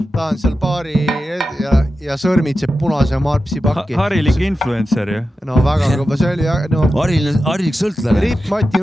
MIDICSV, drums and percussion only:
0, 0, Header, 1, 2, 480
1, 0, Start_track
1, 0, Tempo, 638298
1, 338, Time_signature, 4, 2, 24, 8
1, 6594, End_track
2, 0, Start_track
2, 0, Title_t, "Taiko and cinematic ensemble drums"
2, 0, Note_on_c, 9, 48, 60
2, 74, Note_off_c, 9, 48, 0
2, 106, Note_on_c, 9, 45, 109
2, 182, Note_off_c, 9, 45, 0
2, 235, Note_on_c, 9, 48, 63
2, 310, Note_off_c, 9, 48, 0
2, 332, Note_on_c, 9, 41, 90
2, 333, Note_on_c, 9, 48, 80
2, 407, Note_off_c, 9, 41, 0
2, 408, Note_off_c, 9, 48, 0
2, 476, Note_on_c, 9, 47, 104
2, 551, Note_off_c, 9, 47, 0
2, 713, Note_on_c, 9, 47, 117
2, 715, Note_on_c, 9, 48, 67
2, 788, Note_off_c, 9, 47, 0
2, 790, Note_off_c, 9, 48, 0
2, 810, Note_on_c, 9, 48, 83
2, 815, Note_on_c, 9, 37, 85
2, 886, Note_off_c, 9, 48, 0
2, 891, Note_off_c, 9, 37, 0
2, 1057, Note_on_c, 9, 37, 82
2, 1132, Note_off_c, 9, 37, 0
2, 1200, Note_on_c, 9, 48, 65
2, 1275, Note_off_c, 9, 48, 0
2, 1293, Note_on_c, 9, 41, 112
2, 1298, Note_on_c, 9, 48, 79
2, 1301, Note_on_c, 9, 47, 113
2, 1368, Note_off_c, 9, 41, 0
2, 1373, Note_off_c, 9, 48, 0
2, 1376, Note_off_c, 9, 47, 0
2, 1682, Note_on_c, 9, 48, 65
2, 1757, Note_off_c, 9, 48, 0
2, 1776, Note_on_c, 9, 48, 85
2, 1777, Note_on_c, 9, 47, 111
2, 1851, Note_off_c, 9, 48, 0
2, 1852, Note_off_c, 9, 47, 0
2, 1921, Note_on_c, 9, 48, 59
2, 1996, Note_off_c, 9, 48, 0
2, 2019, Note_on_c, 9, 47, 106
2, 2095, Note_off_c, 9, 47, 0
2, 2166, Note_on_c, 9, 48, 67
2, 2241, Note_off_c, 9, 48, 0
2, 2256, Note_on_c, 9, 41, 115
2, 2263, Note_on_c, 9, 48, 81
2, 2266, Note_on_c, 9, 45, 89
2, 2331, Note_off_c, 9, 41, 0
2, 2338, Note_off_c, 9, 48, 0
2, 2341, Note_off_c, 9, 45, 0
2, 2416, Note_on_c, 9, 45, 80
2, 2491, Note_off_c, 9, 45, 0
2, 2512, Note_on_c, 9, 45, 105
2, 2587, Note_off_c, 9, 45, 0
2, 2645, Note_on_c, 9, 48, 67
2, 2720, Note_off_c, 9, 48, 0
2, 2741, Note_on_c, 9, 48, 80
2, 2755, Note_on_c, 9, 45, 123
2, 2816, Note_off_c, 9, 48, 0
2, 2830, Note_off_c, 9, 45, 0
2, 2994, Note_on_c, 9, 45, 82
2, 3069, Note_off_c, 9, 45, 0
2, 3122, Note_on_c, 9, 48, 65
2, 3134, Note_on_c, 9, 45, 76
2, 3198, Note_off_c, 9, 48, 0
2, 3210, Note_off_c, 9, 45, 0
2, 3216, Note_on_c, 9, 48, 80
2, 3220, Note_on_c, 9, 41, 114
2, 3232, Note_on_c, 9, 45, 107
2, 3291, Note_off_c, 9, 48, 0
2, 3295, Note_off_c, 9, 41, 0
2, 3307, Note_off_c, 9, 45, 0
2, 3468, Note_on_c, 9, 37, 81
2, 3543, Note_off_c, 9, 37, 0
2, 3604, Note_on_c, 9, 48, 62
2, 3679, Note_off_c, 9, 48, 0
2, 3699, Note_on_c, 9, 48, 86
2, 3774, Note_off_c, 9, 48, 0
2, 3841, Note_on_c, 9, 48, 60
2, 3916, Note_off_c, 9, 48, 0
2, 4178, Note_on_c, 9, 48, 79
2, 4185, Note_on_c, 9, 41, 107
2, 4186, Note_on_c, 9, 47, 115
2, 4192, Note_on_c, 9, 45, 127
2, 4253, Note_off_c, 9, 48, 0
2, 4260, Note_off_c, 9, 41, 0
2, 4261, Note_off_c, 9, 47, 0
2, 4267, Note_off_c, 9, 45, 0
2, 4428, Note_on_c, 9, 47, 114
2, 4431, Note_on_c, 9, 45, 103
2, 4503, Note_off_c, 9, 47, 0
2, 4507, Note_off_c, 9, 45, 0
2, 4568, Note_on_c, 9, 48, 59
2, 4643, Note_off_c, 9, 48, 0
2, 4662, Note_on_c, 9, 47, 78
2, 4663, Note_on_c, 9, 48, 76
2, 4668, Note_on_c, 9, 45, 85
2, 4737, Note_off_c, 9, 47, 0
2, 4738, Note_off_c, 9, 48, 0
2, 4743, Note_off_c, 9, 45, 0
2, 4815, Note_on_c, 9, 47, 85
2, 4818, Note_on_c, 9, 45, 76
2, 4890, Note_off_c, 9, 47, 0
2, 4893, Note_off_c, 9, 45, 0
2, 4913, Note_on_c, 9, 45, 80
2, 4914, Note_on_c, 9, 47, 83
2, 4988, Note_off_c, 9, 45, 0
2, 4989, Note_off_c, 9, 47, 0
2, 5046, Note_on_c, 9, 48, 59
2, 5048, Note_on_c, 9, 45, 79
2, 5052, Note_on_c, 9, 47, 82
2, 5121, Note_off_c, 9, 48, 0
2, 5124, Note_off_c, 9, 45, 0
2, 5127, Note_off_c, 9, 47, 0
2, 5135, Note_on_c, 9, 41, 113
2, 5142, Note_on_c, 9, 48, 73
2, 5146, Note_on_c, 9, 45, 77
2, 5149, Note_on_c, 9, 47, 81
2, 5210, Note_off_c, 9, 41, 0
2, 5217, Note_off_c, 9, 48, 0
2, 5221, Note_off_c, 9, 45, 0
2, 5224, Note_off_c, 9, 47, 0
2, 5290, Note_on_c, 9, 45, 83
2, 5293, Note_on_c, 9, 47, 75
2, 5366, Note_off_c, 9, 45, 0
2, 5369, Note_off_c, 9, 47, 0
2, 5385, Note_on_c, 9, 45, 80
2, 5386, Note_on_c, 9, 47, 81
2, 5460, Note_off_c, 9, 45, 0
2, 5461, Note_off_c, 9, 47, 0
2, 5521, Note_on_c, 9, 48, 61
2, 5526, Note_on_c, 9, 45, 86
2, 5529, Note_on_c, 9, 47, 80
2, 5597, Note_off_c, 9, 48, 0
2, 5601, Note_off_c, 9, 45, 0
2, 5604, Note_off_c, 9, 47, 0
2, 5618, Note_on_c, 9, 48, 75
2, 5693, Note_off_c, 9, 48, 0
2, 5764, Note_on_c, 9, 48, 54
2, 5839, Note_off_c, 9, 48, 0
2, 6001, Note_on_c, 9, 48, 60
2, 6076, Note_off_c, 9, 48, 0
2, 6091, Note_on_c, 9, 41, 101
2, 6101, Note_on_c, 9, 48, 71
2, 6167, Note_off_c, 9, 41, 0
2, 6176, Note_off_c, 9, 48, 0
2, 6247, Note_on_c, 9, 45, 115
2, 6323, Note_off_c, 9, 45, 0
2, 6482, Note_on_c, 9, 45, 111
2, 6484, Note_on_c, 9, 48, 56
2, 6557, Note_off_c, 9, 45, 0
2, 6559, Note_off_c, 9, 48, 0
2, 6594, End_track
0, 0, End_of_file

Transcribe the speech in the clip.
ta on seal baari ja, ja sõrmitseb punase marpsi pakki. harilik influencer ju. no väga kõva, see oli no harilik, harilik sõltlane. Riip Mati